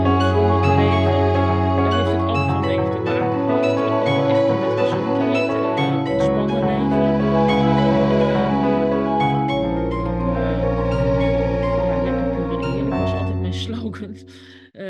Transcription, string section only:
Already playing: C#4 G#4
2.63 C#4 B4
6.05 E4 B4
9.49 C#4 A#4

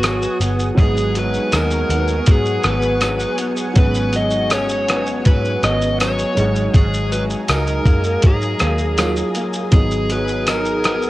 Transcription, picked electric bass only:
Already playing: G#1
0.40 G1
0.78 G#1
1.53 D#2
1.89 D#2
2.27 G#2
2.64 G#1
3.76 G#1
5.26 G#2
5.63 G#1
6.37 G#1
6.74 G#1
7.49 C#2
7.86 F#2
8.23 G#2
8.62 D#2
9.72 G#1

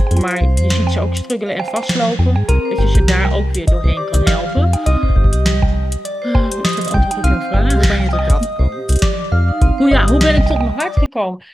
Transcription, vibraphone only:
Already playing: G#4
0.11 F4
0.28 F5
0.41 C5
0.57 C5
0.70 C4
1.46 F5
1.59 C5
1.76 C5
2.35 G#4
2.48 C4
2.65 C5
2.78 G4
2.95 G4
3.08 G3
3.84 C5
3.97 G4
4.14 G4
4.73 D#4
4.86 C4
5.03 C5
5.16 G4
5.33 G4
5.46 G3
6.22 C5
6.35 G4
6.51 G4
7.11 D#4
7.24 C4
7.41 C5
7.54 G4
7.70 G4
7.83 G3
8.59 C5
8.72 G4
8.89 G4
9.48 D#4
9.62 C4
9.78 C5
9.91 G4
10.08 G4
10.21 G3
10.97 C5

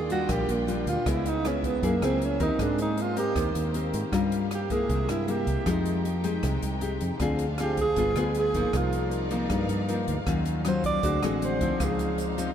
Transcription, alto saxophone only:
Already playing: G#4
0.12 F#4
0.33 G4
0.51 A#3
0.71 D4
0.89 F4
1.10 E4
1.28 D#4
1.48 C#4
1.65 B3
1.86 A#3
2.04 C4
2.25 C#4
2.43 D#4
2.62 D4
2.81 D#4
3.01 F4
3.19 G4
4.55 G4
4.72 G#4
5.11 E4
5.31 G4
5.70 D#4
7.63 G4
7.81 G#4
8.20 F4
8.39 G#4
8.77 F4
10.68 C5
10.86 D5
11.24 A4
11.45 C5
11.84 G#4

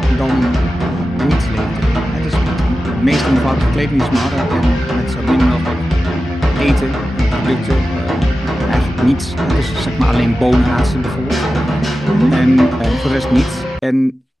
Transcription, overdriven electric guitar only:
0.03 C3 G3 C4
0.54 F2 C3 F3
1.31 A2 E3 A3
1.82 A#2 F3 A#3
2.33 F2 C3 F3
3.10 D3 A3 D4
3.61 A#2 F3 A#3
4.12 F2 C3 F3
4.63 C3 G3 C4
5.40 E3 B3 E4
5.91 F3 C4 F4
6.43 C3 G3 C4
7.19 A3 E4 A4
7.71 F3 C4 F4
8.22 C3 G3 C4
8.74 F2 C3 F3
9.51 A2 E3 A3
10.02 A#2 F3 A#3
10.53 F2 C3 F3
10.79 G2 D3 G3
11.30 D3 A3 D4
12.33 F3 C4 F4
12.85 C3
13.11 E3
13.36 G3
13.62 E3

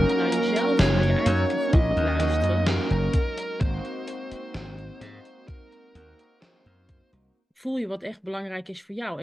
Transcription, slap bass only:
0.79 F#1
1.26 F#2
1.73 A#1
1.97 D#2
2.44 F#2
2.91 F#1
3.61 G#1
4.32 muted slap bass stroke
4.54 G#1
5.01 G#2
5.95 D#2
6.66 F#2
7.13 C2

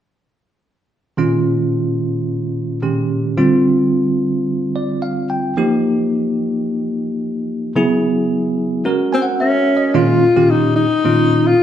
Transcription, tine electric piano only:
1.17 A#2 D#3 G#3 C#4 F4
2.82 A#2 D#3 G#3 C#4 G4
3.37 D3 G3 C4 F4
4.76 D5
5.02 F5
5.30 G5
5.57 F3 A#3 D#4 G4
7.76 C#3 F#3 B3 E4 G#4
8.85 G#3 C#4 F#4 A#4
9.13 G#5
9.22 F#5
9.40 E5
9.77 D#5
9.94 A#2 D#3 G#3 C#4 F4
10.36 A#2 D#3 G#3 C#4 G4
11.05 A#2 D#3 G#3 C#4 F4

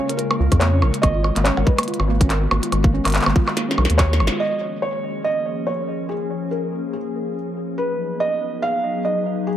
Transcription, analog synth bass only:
0.40 C#2
0.52 F2
0.82 A#1
1.03 G#1
1.36 G#1
1.57 G#1
2.00 G#1
2.51 G#1
2.72 G#1
3.05 G#1
3.26 G#1
3.78 B1
3.90 D#2
4.20 G#1

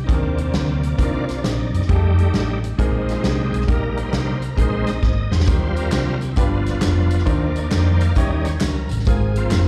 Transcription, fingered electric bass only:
0.10 D#2
0.54 D2
0.99 C2
1.44 A#1
1.73 F#2
1.90 F2
2.34 A1
2.79 A#1
3.25 C2
3.54 B1
3.69 A#1
4.14 C2
4.58 A#1
5.03 G#1
5.31 E2
5.48 D#2
5.92 C2
6.37 G1
6.83 F1
7.27 D#2
7.73 F2
8.17 D#2
8.62 C#2
8.92 A1
9.07 G#1
9.51 F1

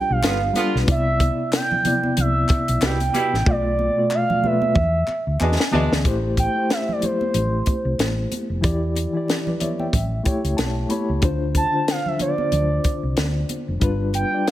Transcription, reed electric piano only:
Already playing: G3 D4 F4 G4 B4 D5
0.53 G3 D4 F4 B4
0.85 C3 B3 E4 D5
1.84 C3 B3 E4 D5
3.45 B2 A3 F4 D5
3.96 B2 A3 F4 D5
4.42 B2 A3 F4
4.46 B4
5.41 G#5
5.71 E3 B3 G#4 D5 E5
6.04 A3 E4 G4 C5
6.55 A3 E4 G4 C5
7.00 A3 E4 G4
7.04 C5
8.61 E3 E4 G4
8.65 D5
9.13 E3 E4 G4
9.17 D5
9.48 B4 D5
9.60 C#5 D5 E5
9.80 E5 G5
9.93 E5
10.23 A3 E4 G4 C#5 G5
10.57 A5
10.89 A3 E4 G4 C#5 B5
11.21 D3 D4 F4 C5
11.72 D3 D4 F4 C5
12.17 D3 D4 F4 C5
13.80 G3 D4 F4 B4
14.30 G3 D4 F4 D5

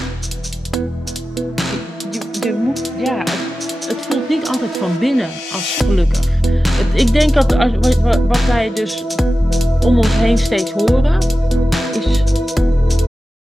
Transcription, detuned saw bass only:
0.10 E1
0.73 E1
2.63 E1
3.27 F1
3.48 E1
4.11 E1
4.32 E1
5.81 E1
6.86 E1
7.50 E1
9.40 E1
10.03 F1
10.24 E1
10.88 E1
11.09 E1
12.06 G1
12.57 E1

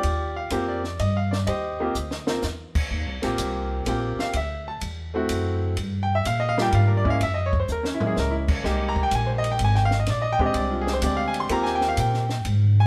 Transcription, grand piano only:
Already playing: F4 G4 D5
0.36 F5
0.52 A#3 C4 F4 G4
0.68 D5
1.00 D#5
1.17 F5
1.31 D5
1.47 G4 C5 D#5
1.80 A#3 C4 F4 G4
2.27 A#3 C4 F4 A#4
3.22 A#3 C4 F4 G4
3.86 A#3 C4 F4 G4 G5
4.20 F5
4.37 E5
4.68 A5
5.14 A3 C4 E4 F#4
6.03 G5
6.15 E5
6.27 F5
6.40 D#5
6.49 F5
6.58 G3 A#3 D4 F4
6.62 G5
6.75 F5
6.87 A#4
6.97 D5
7.04 G#3 A#3 C#4 E4
7.10 F5
7.23 E5
7.34 D#5
7.46 C#5
7.60 C5
7.72 A#4
7.83 C#4
7.94 E4
8.00 G#3 A#3 C#4 E4
8.07 G#4
8.19 A#4
8.31 E4
8.64 G#3 A#3 D#4 G4
8.89 A#5
9.03 G5
9.15 G#5
9.27 C5
9.38 D#5
9.52 G5
9.65 G#5
9.75 G5
9.85 F5
10.00 D#5
10.10 D5
10.22 D#5
10.33 G5
10.40 G#3 C4 D4 G4
10.46 D#5
10.57 D5
10.71 F4
10.81 G#4
10.93 C5
11.02 G#3 C4 D4 G4
11.06 D5
11.17 F5
11.28 G#5
11.40 C6
11.50 A#3 C4 F4 G4 A#5
11.63 G#5
11.75 G5
11.89 F5
12.00 G5
12.80 G#5

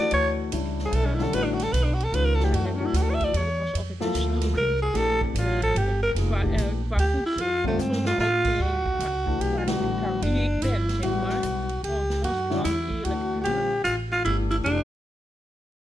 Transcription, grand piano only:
Already playing: E3 A3
0.00 D4 F#4
0.52 G3 C#4 D4 E4
1.19 D3 G3 C#4 E4
1.33 E3 A3 D4 F#4
2.12 D#3 G#3 C#4 F4
2.39 E3 A3 D4 F#4
2.80 E3 A3 D4 F#4
4.00 F3 A#3 E4 A4
4.94 E3 A3 D4 G4
6.16 F3 A#3 D#4 G#4
6.42 E3 A3 D4 G4
7.64 D3 G3 C4 F4
9.26 E3 A3 D4 F#4
9.66 D3 G3 B3 E4
9.80 E3 A3 D4 F#4
11.03 G3 B3 E4 F#4
12.50 D3 G3 C#4 E4
13.06 E3 A3 D4 F#4
13.44 D3 G3 C4 F4
14.26 E3 A3 D4 G4
14.66 E3 A3 D4 G4

